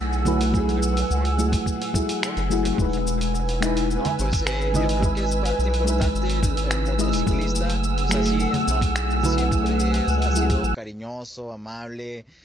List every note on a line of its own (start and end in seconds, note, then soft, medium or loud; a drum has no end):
0.00 1.04 B1 medium
0.00 0.25 F#3 medium
0.00 0.26 A3 medium
0.00 2.74 A3 medium
0.00 0.27 E4 medium
0.00 0.57 G#4 medium
0.00 2.75 F#5 medium
0.00 2.75 G#5 medium
0.00 2.74 E6 medium
0.13 shaker soft
0.25 0.50 F#3 medium
0.25 0.51 A3 medium
0.25 0.51 E4 medium
0.25 0.52 B4 loud
0.25 low conga loud
0.25 shaker medium
0.41 open hi-hat medium
0.41 shaker soft
0.52 1.34 F#3 medium
0.52 1.35 A3 medium
0.52 1.36 E4 medium
0.52 kick loud
0.52 shaker soft
0.57 1.37 G#4 medium
0.69 open hi-hat soft
0.69 high conga medium
0.69 shaker soft
0.83 shaker medium
0.97 open hi-hat medium
0.97 shaker soft
1.11 1.60 C#2 loud
1.11 shaker soft
1.25 open hi-hat soft
1.25 shaker soft
1.37 1.91 F#3 medium
1.37 1.92 A3 medium
1.37 1.92 E4 medium
1.37 1.93 G#4 medium
1.37 shaker medium
1.52 kick medium
1.52 open hi-hat medium
1.52 shaker soft
1.66 kick medium
1.66 shaker soft
1.82 open hi-hat soft
1.82 shaker soft
1.93 2.47 F#3 medium
1.93 2.47 A3 medium
1.93 2.48 E4 medium
1.93 2.48 G#4 medium
1.93 kick loud
1.93 high conga medium
1.93 shaker medium
2.09 open hi-hat medium
2.09 shaker soft
2.23 finger snap medium
2.23 shaker soft
2.37 2.72 F#1 medium
2.37 open hi-hat soft
2.37 shaker soft
2.50 2.75 F#3 medium
2.50 2.75 A3 medium
2.50 2.76 E4 medium
2.50 2.76 G#4 medium
2.50 shaker medium
2.65 open hi-hat medium
2.65 shaker soft
2.76 3.98 E1 loud
2.76 3.58 G#3 medium
2.76 3.59 D#4 medium
2.76 3.60 E4 medium
2.76 7.23 B4 medium
2.76 7.23 G#5 medium
2.76 10.75 E6 medium
2.76 kick loud
2.76 shaker soft
2.82 3.61 B4 medium
2.93 open hi-hat soft
2.93 shaker soft
3.07 shaker medium
3.21 open hi-hat medium
3.21 shaker soft
3.35 shaker soft
3.49 open hi-hat soft
3.49 shaker soft
3.60 4.70 G#3 medium
3.60 4.71 D#4 medium
3.60 4.72 E4 medium
3.60 finger snap medium
3.60 shaker medium
3.66 4.73 B4 medium
3.77 open hi-hat medium
3.77 shaker soft
3.91 shaker soft
4.05 open hi-hat soft
4.05 low conga loud
4.05 shaker soft
4.19 5.53 G#1 medium
4.19 shaker medium
4.33 kick loud
4.33 open hi-hat medium
4.33 shaker soft
4.47 finger snap medium
4.47 shaker soft
4.61 shaker soft
4.73 4.99 G#3 medium
4.73 4.99 D#4 medium
4.73 5.00 E4 medium
4.73 5.00 D#5 loud
4.73 low conga loud
4.73 shaker medium
4.89 open hi-hat medium
4.89 shaker soft
5.00 5.82 G#3 medium
5.00 5.83 D#4 medium
5.00 5.84 E4 medium
5.00 kick loud
5.00 shaker soft
5.06 5.85 B4 medium
5.17 open hi-hat soft
5.17 shaker soft
5.31 shaker medium
5.45 open hi-hat medium
5.45 shaker soft
5.59 6.08 B1 medium
5.59 shaker soft
5.74 open hi-hat soft
5.74 shaker soft
5.84 6.94 G#3 medium
5.84 6.95 D#4 medium
5.84 6.96 E4 medium
5.84 shaker medium
5.90 6.97 B4 medium
6.01 kick loud
6.01 open hi-hat medium
6.01 shaker soft
6.15 7.15 G#1 medium
6.15 shaker soft
6.30 open hi-hat soft
6.30 shaker soft
6.43 kick loud
6.43 shaker medium
6.57 open hi-hat medium
6.57 shaker soft
6.71 finger snap medium
6.71 shaker soft
6.86 shaker soft
6.98 7.23 G#3 medium
6.98 7.24 D#4 medium
6.98 7.24 E4 medium
6.98 7.25 D#5 loud
6.98 shaker medium
7.13 7.23 E1 medium
7.13 open hi-hat medium
7.13 shaker soft
7.25 8.47 F#1 medium
7.25 8.07 F#3 medium
7.25 10.75 A3 medium
7.25 8.08 A3 medium
7.25 8.09 E4 medium
7.25 10.75 F#5 medium
7.25 10.75 G#5 medium
7.25 9.49 E6 loud
7.25 kick loud
7.25 shaker soft
7.31 8.10 G#4 medium
7.41 open hi-hat soft
7.41 shaker soft
7.55 shaker medium
7.70 open hi-hat medium
7.70 shaker soft
7.84 shaker soft
7.98 open hi-hat soft
7.98 shaker soft
8.09 9.19 F#3 medium
8.09 9.20 A3 medium
8.09 9.21 E4 medium
8.09 finger snap medium
8.09 shaker medium
8.15 9.22 G#4 medium
8.26 open hi-hat medium
8.26 shaker soft
8.40 shaker soft
8.54 open hi-hat soft
8.54 low conga medium
8.54 shaker soft
8.68 10.01 B1 medium
8.68 shaker medium
8.81 kick loud
8.81 open hi-hat medium
8.81 shaker soft
8.96 finger snap medium
8.96 shaker medium
9.10 shaker soft
9.23 9.48 F#3 medium
9.23 9.49 A3 medium
9.23 9.49 E4 medium
9.23 9.50 B4 loud
9.23 low conga loud
9.23 shaker medium
9.38 open hi-hat medium
9.38 shaker soft
9.50 10.31 F#3 medium
9.50 10.32 A3 medium
9.50 10.33 E4 medium
9.50 10.75 F#6 loud
9.50 kick loud
9.50 shaker soft
9.55 10.34 G#4 medium
9.66 open hi-hat soft
9.66 shaker soft
9.80 shaker medium
9.94 open hi-hat soft
9.94 shaker soft
10.08 10.57 C#2 loud
10.08 shaker soft
10.22 open hi-hat soft
10.22 shaker soft
10.33 10.75 F#3 medium
10.33 10.75 A3 medium
10.33 10.75 E4 medium
10.33 shaker medium
10.39 10.75 G#4 medium
10.50 kick loud
10.50 open hi-hat medium
10.50 shaker soft
10.63 10.75 A1 medium
10.63 shaker soft